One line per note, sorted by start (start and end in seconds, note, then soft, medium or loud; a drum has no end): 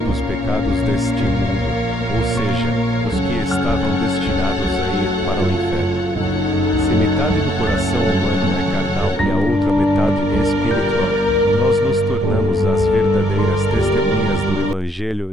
0.00 1.19 A#4 soft
0.00 1.19 A#5 soft
0.06 3.08 A#1 soft
0.06 3.08 F2 medium
0.06 3.07 A#2 medium
0.06 0.30 A#2 medium
0.06 3.08 A#3 medium
0.06 1.56 C#4 medium
0.06 3.08 A#4 soft
0.06 3.08 C#5 soft
0.06 3.08 F5 soft
0.06 taiko medium
0.46 0.68 A#2 soft
0.65 taiko medium
0.83 1.06 A#2 soft
1.20 1.44 A#2 medium
1.20 taiko medium
1.58 1.81 A#3 soft
1.58 3.11 A#3 medium
1.58 taiko medium
1.98 2.20 A#3 soft
2.17 taiko medium
2.36 2.59 A#2 medium
2.36 4.60 C#6 soft
2.73 2.96 A#2 soft
3.11 6.12 F#1 medium
3.11 6.11 F#2 medium
3.11 5.98 F#2 medium
3.11 3.34 F#2 medium
3.11 5.98 A3 medium
3.11 4.60 C#4 medium
3.11 6.15 A4 medium
3.11 6.11 C#5 medium
3.11 6.15 F#5 medium
3.11 taiko medium
3.49 3.72 F#2 soft
3.49 5.74 F#5 soft
3.49 5.74 F6 soft
3.69 taiko medium
3.87 4.10 F#2 soft
4.25 4.48 F#2 medium
4.25 taiko medium
4.63 4.86 F#3 soft
4.63 5.40 F#4 medium
4.63 taiko medium
5.01 5.24 F#3 soft
5.21 taiko medium
5.40 5.62 F#2 medium
5.40 6.16 F4 medium
5.77 6.00 F#2 soft
6.15 9.16 F#1 medium
6.15 9.15 F#2 medium
6.15 6.38 F#2 medium
6.15 9.15 F#2 medium
6.15 9.15 A3 medium
6.15 7.52 D#4 loud
6.15 9.16 A4 medium
6.15 9.15 C#5 medium
6.15 9.16 F#5 medium
6.15 taiko medium
6.53 6.76 F#2 medium
6.73 taiko medium
6.91 7.14 F#2 medium
7.28 7.51 F#2 medium
7.28 taiko medium
7.67 7.90 F#3 soft
7.67 9.17 C#4 medium
7.67 9.91 A6 medium
7.67 taiko medium
8.06 8.28 F#3 soft
8.25 taiko medium
8.43 8.66 F#2 medium
8.43 taiko high medium
8.62 taiko mid medium
8.81 9.04 F#2 soft
8.81 taiko mid medium
9.00 taiko low medium
9.18 12.20 G1 medium
9.18 12.19 G2 medium
9.18 9.42 G2 medium
9.18 9.47 A#2 medium
9.18 9.47 G3 medium
9.18 10.67 D4 loud
9.18 12.19 A#4 medium
9.18 12.19 D5 medium
9.18 11.43 A#5 soft
9.18 11.43 A#6 medium
9.18 taiko medium
9.57 9.80 G2 medium
9.76 taiko medium
9.96 10.18 G2 soft
10.33 10.56 G2 medium
10.33 taiko medium
10.71 10.98 A#2 medium
10.71 10.98 G3 medium
10.71 10.94 G3 soft
10.71 12.24 A#4 loud
10.71 12.95 G6 medium
10.71 taiko medium
11.08 11.31 G3 soft
11.28 taiko medium
11.46 11.69 G2 medium
11.84 12.07 G2 soft
12.22 14.73 G1 medium
12.22 12.45 G2 medium
12.22 14.73 G2 medium
12.22 12.50 A#2 medium
12.22 12.50 G3 medium
12.22 13.72 A4 loud
12.22 14.73 A#4 medium
12.22 14.73 D5 medium
12.22 taiko medium
12.59 12.82 G2 medium
12.80 taiko medium
12.98 13.21 G2 soft
13.35 13.59 G2 medium
13.35 14.73 C6 soft
13.35 taiko medium
13.74 14.02 A#2 medium
13.74 13.97 G3 soft
13.74 14.02 G3 medium
13.74 14.51 G4 medium
13.74 taiko medium
14.12 14.35 G3 soft
14.32 taiko medium
14.49 14.72 G2 medium
14.49 14.73 D4 medium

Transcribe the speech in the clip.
dos pecados deste mundo, ou seja, os que estavam destinados a ir para o inferno. Se metade do coração humano é carnal e a outra metade é espiritual, nós nos tornamos as verdadeiras testemunhas do Evangelho